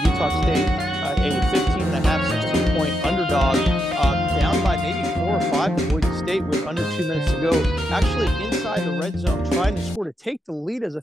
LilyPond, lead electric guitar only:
\new Staff \with { instrumentName = "Lead electric guitar" } { \time 4/4 \key f \phrygian \tempo 4 = 120 ges''4. ges''2 r8 | des''8 ees''4. f''4 ees''8. f''16~ | f''2. r4 | \key f \dorian r4. c''4. b'8 bes'8 |
aes'8 c''4. r2 | }